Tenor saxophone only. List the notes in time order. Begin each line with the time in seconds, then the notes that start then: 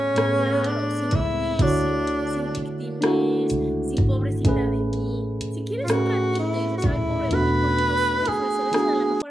Already playing: C#4
0.66 D4
1.15 E4
1.62 D4
5.84 F4
5.91 F#4
6.39 E4
6.78 F#4
6.87 E4
7.34 B4
8.28 G#4